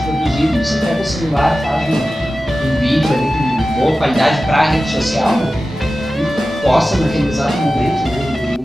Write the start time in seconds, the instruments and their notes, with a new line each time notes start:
Already playing: string machine F3 E4 D5, lead electric guitar G5
0.00 fingered electric bass C2
0.25 fingered electric bass D2, distorted electric guitar D2 A2 D3, lead electric guitar F5, kick, open hi-hat
0.52 lead electric guitar D5, muted distorted electric guitar stroke, kick
0.67 distorted electric guitar D2 A2 D3
0.81 snare, open hi-hat, tambourine
0.96 fingered electric bass C2
1.09 distorted electric guitar D2 A2 D3, kick
1.36 fingered electric bass D2, distorted electric guitar D2 A2 D3, lead electric guitar D5, kick, open hi-hat
1.64 lead electric guitar E5
1.78 distorted electric guitar D2 A2 D3
1.91 fingered electric bass A1, muted distorted electric guitar stroke, snare, open hi-hat, tambourine
2.06 distorted electric guitar D2 A2 D3
2.20 fingered electric bass C2, kick
2.48 distorted electric guitar D2 A2 D3, fingered electric bass D2, lead electric guitar D5, kick, open hi-hat
2.75 muted distorted electric guitar stroke, kick
2.90 distorted electric guitar D2 A2 D3
3.03 lead electric guitar A5, snare, open hi-hat, tambourine
3.17 fingered electric bass C2
3.31 distorted electric guitar D2 A2 D3, kick
3.58 fingered electric bass D2, distorted electric guitar C3 G3 C4, string machine A3 C5, lead electric guitar G5, kick, open hi-hat
3.88 lead electric guitar E5
4.01 distorted electric guitar C3 G3 C4
4.13 fingered electric bass G1, lead electric guitar E5, muted distorted electric guitar stroke, snare, open hi-hat, tambourine
4.28 distorted electric guitar C3 G3 C4
4.43 fingered electric bass A1, lead electric guitar G5, kick
4.70 fingered electric bass D2, distorted electric guitar C3 G3 C4, lead electric guitar E5, kick, open hi-hat
4.98 lead electric guitar C5, muted distorted electric guitar stroke, kick
5.11 distorted electric guitar C3 G3 C4
5.26 snare, open hi-hat, tambourine
5.38 fingered electric bass A1, lead electric guitar B4
5.52 distorted electric guitar C3 G3 C4, kick
5.81 fingered electric bass D2, distorted electric guitar C3 G3 C4, lead electric guitar C5, kick, open hi-hat
6.10 lead electric guitar D5
6.24 distorted electric guitar C3 G3 C4
6.37 fingered electric bass G1, muted distorted electric guitar stroke, snare, open hi-hat, tambourine
6.50 distorted electric guitar C3 G3 C4
6.66 fingered electric bass A1, kick
6.72 lead electric guitar C5
6.93 fingered electric bass D2, distorted electric guitar C3 G3 C4, lead electric guitar C5, kick, open hi-hat
7.21 muted distorted electric guitar stroke, kick
7.36 distorted electric guitar C3 G3 C4
7.48 lead electric guitar G5, snare, open hi-hat, tambourine
7.63 fingered electric bass A1
7.77 distorted electric guitar C3 G3 C4, kick
8.05 fingered electric bass D2, distorted electric guitar D2 A2 D3, string machine F3 D5, lead electric guitar F5, kick, open hi-hat
8.35 lead electric guitar E5
8.47 distorted electric guitar D2 A2 D3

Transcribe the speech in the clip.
produzido, você pega o celular, faz um, um vídeo ali com boa qualidade para a rede social, né? E posta naquele exato momento, né? E não, não